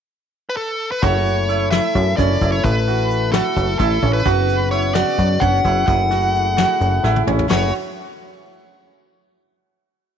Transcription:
0.49 lead electric guitar B4
0.57 lead electric guitar A4
0.92 lead electric guitar B4
1.02 analog synth bass F#1, tonewheel organ A3 E4 A4, grand piano F#4, lead electric guitar C#5, kick, closed hi-hat
1.26 closed hi-hat
1.49 grand piano E4, closed hi-hat
1.71 grand piano E4, lead electric guitar E5, snare, closed hi-hat
1.95 analog synth bass F#2, kick, closed hi-hat
2.17 analog synth bass F#1, grand piano C#4, lead electric guitar D5, kick, snare, closed hi-hat
2.41 analog synth bass F#1, grand piano E4, kick, closed hi-hat
2.52 lead electric guitar C#5
2.64 analog synth bass A1, lead electric guitar B4, kick, closed hi-hat
2.87 grand piano F#4, closed hi-hat
3.10 closed hi-hat
3.32 grand piano F#4, lead electric guitar A4, snare, closed hi-hat
3.57 analog synth bass F#1, kick, closed hi-hat
3.79 analog synth bass A1, grand piano E4, lead electric guitar A4, kick, closed hi-hat
4.03 analog synth bass A1, grand piano C#4, kick, closed hi-hat
4.13 lead electric guitar B4
4.25 analog synth bass F#1, tonewheel organ C#3 B3 F#4, grand piano F#4, kick, closed hi-hat
4.49 closed hi-hat
4.71 grand piano E4, lead electric guitar C#5, closed hi-hat
4.94 grand piano F#4, lead electric guitar D5, snare, closed hi-hat
5.18 analog synth bass F#2, kick, closed hi-hat
5.40 analog synth bass F#1, grand piano C#4, lead electric guitar F#5, kick, closed hi-hat
5.64 analog synth bass F#1, grand piano E4, kick, closed hi-hat
5.87 analog synth bass F#1, tonewheel organ A3 E4 G#4, lead electric guitar F#5, kick, closed hi-hat
6.11 grand piano F#4, snare, closed hi-hat
6.35 closed hi-hat
6.57 grand piano F#4, snare, closed hi-hat
6.80 analog synth bass F#1, closed hi-hat
7.04 analog synth bass A1, grand piano E4, snare
7.16 high tom
7.27 analog synth bass A1, grand piano C#4, mid tom
7.39 floor tom
7.50 analog synth bass F#1, tonewheel organ A3 E4 G#4, grand piano F#4, lead electric guitar C#5, snare, open hi-hat

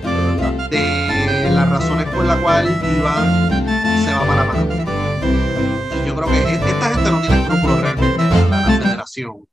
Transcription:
0.02 double bass F2, nylon-string guitar C3 F3 A3 C4 F4, string section C4 F4 A4, bandoneon D5
0.37 double bass C2, nylon-string guitar C3 F3 A3 C4 F4, string section C4 F4 A4
0.42 bandoneon E5
0.59 bandoneon F5
0.72 double bass F2, nylon-string guitar C3 F3 A3 C4 F4, string section C4 F4 A4, bandoneon F5
1.06 double bass G1, nylon-string guitar G3 C4 E4, string section C4 E4 G4, bandoneon A5
1.27 bandoneon G5
1.41 double bass G1, cello F3, nylon-string guitar G3 B3 F4, string section B3 F4 G4, bandoneon F5
1.75 double bass D2, cello E3, nylon-string guitar G3 B3 F4, string section B3 F4 G4
1.80 bandoneon E5
2.05 cello D3, bandoneon D5
2.10 double bass C2, nylon-string guitar C3 E3 G3 D4 E4, cello C3, string section C4 D4 E4, bandoneon C5
2.46 double bass G1, nylon-string guitar C3 E3 G3 D4 E4, cello D3, string section C4 D4 E4, bandoneon D5
2.65 cello E3, bandoneon E5
2.80 double bass C2, nylon-string guitar C3 E3 G3 D4 E4, cello E3, string section C4 D4 E4, bandoneon E5
3.14 double bass F2, nylon-string guitar D3 A3 C4 F4, cello F3, string section A3 D4 F4, bandoneon F5
3.48 double bass C2, nylon-string guitar D3 A3 C4 F4, cello G3, string section A3 D4 F4, bandoneon G5
3.67 cello A3, bandoneon A5
3.83 double bass F2, nylon-string guitar D3 A3 C4 F4, string section A3 D4 F4, cello A3, bandoneon A5
4.17 double bass G1, nylon-string guitar D3 G3 B3 G4, cello D3, string section A3 B3 G4, bandoneon D5
4.52 double bass D2, nylon-string guitar D3 G3 B3 G4, cello E3, string section A3 B3 G4, bandoneon E5
4.70 cello F3, bandoneon F5
4.78 cello E3, bandoneon E5
4.86 double bass G1, nylon-string guitar D3 G3 B3 G4, cello D3, string section A3 B3 G4, bandoneon D5
5.21 double bass C2, cello C3, nylon-string guitar C3 E3 G3 C4 E4, string section C4 E4 G4, bandoneon C5
5.55 double bass G1, nylon-string guitar C3 E3 G3 C4 E4, string section C4 E4 G4
5.90 double bass C2, nylon-string guitar C3 E3 G3 C4 E4, string section C4 E4 G4
6.25 double bass C2, nylon-string guitar C3 E3 G3 D4 E4, cello C3, string section D4 E4 C5, bandoneon C5
6.44 cello E3, bandoneon E5
6.60 double bass G1, nylon-string guitar C3 E3 G3 D4 E4, cello D3, string section D4 E4 C5, bandoneon D5
6.95 double bass C2, nylon-string guitar C3 E3 G3 D4 E4, cello E3, string section D4 E4 C5, bandoneon E5
7.28 double bass C2, nylon-string guitar C3 E3 G3 C4 E4 A4, cello G3, string section C4 G4 A4, bandoneon G5
7.48 cello F3, bandoneon F5
7.63 double bass C2, nylon-string guitar C3 E3 G3 C4 E4 A4, cello E3, string section C4 G4 A4
7.67 bandoneon E5
7.82 cello D3, bandoneon D5
7.97 double bass C2, nylon-string guitar C3 E3 G3 C4 E4 A4, cello C3, string section C4 G4 A4
8.02 bandoneon C5
8.16 cello E3, bandoneon E5
8.31 double bass F2, nylon-string guitar C3 F3 A3 C4 F4, cello F3, string section C4 F4 A4
8.35 bandoneon F5
8.49 cello G3, bandoneon G5
8.65 double bass C2, nylon-string guitar C3 F3 A3 C4 F4, cello A3, string section C4 F4 A4, bandoneon A5
8.83 cello G3, bandoneon G5

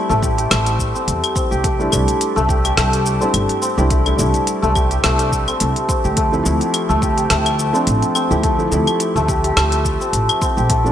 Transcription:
Already playing: felt piano G3 A3 C4 E4, santur C4 G4
0.09 upright bass A1, santur A3, shaker
0.22 santur G4, kick, shaker
0.38 santur G4, closed hi-hat, shaker
0.50 upright bass A1, santur A3, snare, closed hi-hat, claves, shaker
0.66 closed hi-hat, shaker
0.79 kick, shaker
0.94 santur C4, shaker
1.08 upright bass E2, closed hi-hat, shaker
1.24 closed hi-hat, claves, shaker
1.35 santur C4, kick, shaker
1.51 upright bass C2, santur G4, shaker
1.64 santur A3, kick, closed hi-hat, shaker
1.79 felt piano G3 A3 D4 E4, shaker
1.90 upright bass C2, felt piano G3 A3 D4 E4, claves, shaker
2.08 closed hi-hat, shaker
2.21 closed hi-hat, shaker
2.36 upright bass C2, santur A3, shaker
2.48 santur G4, kick, shaker
2.64 santur G4, closed hi-hat, claves, shaker
2.77 upright bass C2, santur A3, snare, closed hi-hat, shaker
2.93 closed hi-hat, shaker
3.06 shaker
3.21 felt piano G3 A3 D4 E4, santur C4, shaker
3.34 upright bass G1, closed hi-hat, claves, shaker
3.49 closed hi-hat, shaker
3.62 santur C4, shaker
3.77 upright bass C2, felt piano G3 A3 D4 E4, santur G4, shaker
3.90 santur A3, kick, closed hi-hat, shaker
4.06 felt piano G3 A3 D4 E4, closed hi-hat, claves, shaker
4.16 upright bass C2, felt piano G3 A3 D4, shaker
4.20 felt piano E4
4.34 closed hi-hat, shaker
4.47 closed hi-hat, shaker
4.62 upright bass C2, santur A3, shaker
4.75 santur G4, kick, claves, shaker
4.91 santur G4, closed hi-hat, shaker
5.03 upright bass C2, santur A3, snare, closed hi-hat, shaker
5.19 closed hi-hat, shaker
5.32 kick, shaker
5.48 santur C4, closed hi-hat, claves, shaker
5.60 upright bass C2, closed hi-hat, shaker
5.76 closed hi-hat, shaker
5.88 santur C4, kick, shaker
6.04 upright bass D2, santur G4, shaker
6.17 santur A3, kick, closed hi-hat, shaker
6.32 felt piano F3 A3 C4 E4, shaker
6.43 upright bass D2, felt piano F3 A3 C4 E4, shaker
6.61 closed hi-hat, shaker
6.74 closed hi-hat, claves, shaker
6.89 upright bass D2, santur A3, shaker
7.02 santur G4, kick, shaker
7.17 santur G4, closed hi-hat, shaker
7.30 upright bass D2, santur A3, snare, closed hi-hat, shaker
7.46 closed hi-hat, claves, shaker
7.59 shaker
7.73 felt piano F3 A3 C4 D4, santur C4, shaker
7.87 upright bass A1, closed hi-hat, shaker
8.03 closed hi-hat, shaker
8.15 santur C4, claves, shaker
8.30 upright bass D2, felt piano F3 A3 C4 E4, santur G4, shaker
8.43 santur A3, kick, closed hi-hat, shaker
8.58 felt piano F3 A3 C4 E4, shaker
8.70 upright bass D2, felt piano F3 A3 C4, shaker
8.74 felt piano E4
8.87 closed hi-hat, claves, shaker
9.00 closed hi-hat, shaker
9.16 upright bass D2, santur A3, shaker
9.28 santur G4, kick, shaker
9.44 santur G4, closed hi-hat, shaker
9.56 upright bass D2, santur A3, snare, closed hi-hat, claves, shaker
9.72 closed hi-hat, shaker
9.85 kick, shaker
10.00 santur C4, shaker
10.13 upright bass A1, closed hi-hat, shaker
10.29 closed hi-hat, claves, shaker
10.41 santur C4, kick, shaker
10.57 upright bass A#1, santur G4, shaker
10.69 santur A3, kick, closed hi-hat, shaker
10.84 felt piano F3 A3 C4 D4, shaker

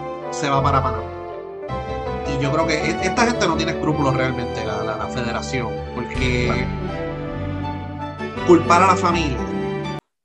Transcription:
Already playing: harp D3 A3 F4 A4 F5, bassoon C4, viola section F4 A4, french horn section F4, cor anglais C5, clarinet C5, violin section C5 D5
0.06 harp A5
0.15 harp F5
0.22 bassoon B3, viola section F4 A4, harp A4, cor anglais B4, clarinet B4, violin section B4 D5
0.33 harp F4
0.42 harp A3
0.51 bassoon B3, harp D4
0.58 double bass section F1, cello section F2, harp F3, bassoon A3, clarinet A4, violin section A4, cor anglais A4, french horn section A4
0.69 harp D4
0.95 bassoon F3, clarinet F4, cor anglais F4, viola section F4 A4, violin section F4 D5, harp D5
1.06 harp A5
1.15 harp D5
1.24 harp A5
1.31 viola section F4 A4, french horn section G4, violin section D5, harp D5
1.43 harp A4
1.52 harp D4
1.61 harp A3, bassoon D4
1.68 double bass section C2, cello section C2, harp C3, bassoon C4, viola section E4 A4, french horn section A4, cor anglais C5, clarinet C5, violin section C5 E5
1.80 harp A3
1.87 cello section C2, double bass section C2, viola section E4 A4, harp E4, violin section E5
1.98 harp A4
2.05 double bass section C2, cello section C2, bassoon B3, viola section E4 A4, harp E4, cor anglais B4, clarinet B4, violin section B4 E5
2.16 harp E5
2.24 double bass section C2, cello section C2, viola section E4 A4, violin section E5, harp A5
2.35 harp E5
2.42 cello section C2, double bass section C2, bassoon A3, viola section E4 A4, cor anglais A4, violin section A4 E5, clarinet A4, harp A4, french horn section C5
2.53 harp E4
2.61 cello section C2, double bass section C2, harp A3, viola section E4 A4, violin section E5
2.71 harp C4
2.79 cello section D2, double bass section D2, harp D3, bassoon F#4, viola section F#4 A4, french horn section B4, violin section D5 F#5, clarinet F#5, cor anglais F#5
2.89 harp D4
2.99 cello section D2, double bass section D2, viola section F#4 A4, violin section D5
3.08 harp D4
3.16 cello section D2, double bass section D2, bassoon E4, viola section F#4 A4, french horn section A4, harp D5, violin section D5 E5, cor anglais E5, clarinet E5
3.27 harp A5
3.35 cello section D2, double bass section D2, viola section F#4 A4, violin section D5, harp D5
3.53 cello section D2, double bass section D2, bassoon F#3, french horn section F#4, violin section F#4 D5, viola section F#4 A4, cor anglais F#4, clarinet F#4, harp D5
3.64 harp A4
3.72 cello section D2, double bass section D2, viola section F#4 A4, violin section D5
3.82 harp A3
3.90 double bass section E1, cello section E2, harp E3, bassoon C4, french horn section E4, viola section G4, cor anglais C5, clarinet C5, violin section C5 G5
4.01 harp B3
4.10 harp E4
4.18 harp G4
4.27 bassoon B3, viola section G4, french horn section G4, violin section B4 G5, clarinet B4, cor anglais B4
4.38 harp E5
4.47 harp G5
4.56 harp E5
4.63 bassoon A3, french horn section A4, violin section A4, clarinet A4, cor anglais A4, harp B4
4.75 harp G4
4.85 harp E4
4.94 bassoon A3, harp B3
5.02 cello section D2, double bass section D2, harp D3, bassoon G3, violin section G4 G5, clarinet G4, viola section G4 B4, cor anglais G4, french horn section B4
5.31 harp B3
5.40 harp B4
5.50 harp G5
5.59 harp B4
5.69 harp G5
5.77 cello section D2, double bass section D2, harp D3, viola section F#4 A4, violin section A5
5.88 harp A3
5.95 french horn section A3, cello section A3, clarinet F#4, viola section A4, violin section A5
6.06 harp F#4
6.13 double bass section G1, harp G2, french horn section B3, cello section B3, clarinet G4, viola section B4, cor anglais D5, violin section B5, concert bass drum, crash
6.34 harp D4
6.42 french horn section A3, cello section A3, clarinet F#4, viola section A4, violin section A5
6.51 french horn section G3, cello section G3, clarinet D4, bassoon D4, viola section G4, cor anglais E5, violin section G5, flute G5
6.71 harp D4
6.80 cello section F#3, french horn section F#3, clarinet D4, viola section F#4, violin section F#5
6.88 cello section E3, french horn section E3, clarinet C4, bassoon D4, viola section E4, harp B4, violin section E5 G5, flute G5
7.07 cello section D3, french horn section D3, clarinet B3, harp D4, viola section D4, violin section D5
7.25 double bass section F#1, harp F#2, cor anglais D5
7.45 harp D4
7.62 harp A3, bassoon D4, cor anglais F#5, flute A5, violin section A5
7.82 harp D4
7.99 bassoon D4, harp A4, cor anglais E5, flute A5, violin section A5
8.18 cello section A3, french horn section A3, harp D4, clarinet F#4, viola section A4, violin section A5
8.36 double bass section G1, harp G2, cello section B3, french horn section B3, clarinet G4, viola section B4, cor anglais D5, violin section B5
8.56 harp D4
8.62 cello section A3, clarinet F#4, viola section A4, violin section A5
8.67 french horn section A3
8.73 cello section G3, french horn section G3, clarinet D4, bassoon D4, viola section G4, flute G5, violin section G5
8.92 harp D4
9.01 cello section F#3, french horn section F#3, clarinet D4, viola section F#4, violin section F#5
9.09 double bass section C2, harp C3, cello section E3, french horn section E3, clarinet C4, viola section E4, bassoon E4, violin section E5 A5, cor anglais E5, flute A5
9.29 harp E4 A4
9.38 cello section G3, french horn section G3, clarinet E4, viola section G4, violin section G5
9.47 double bass section D2, harp D3, cello section G3, french horn section G3, clarinet E4, viola section G4, cor anglais D5, violin section G5
9.66 harp A4
9.84 cello section F#3, french horn section F#3, bassoon D4, harp D4, clarinet D4, viola section F#4, violin section F#5 D6, flute A5

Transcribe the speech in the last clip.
se va para Panamá. Y yo creo que e, esta gente no tiene escrúpulos realmente, la, la, la federación, porque bueno. Culpar a la familia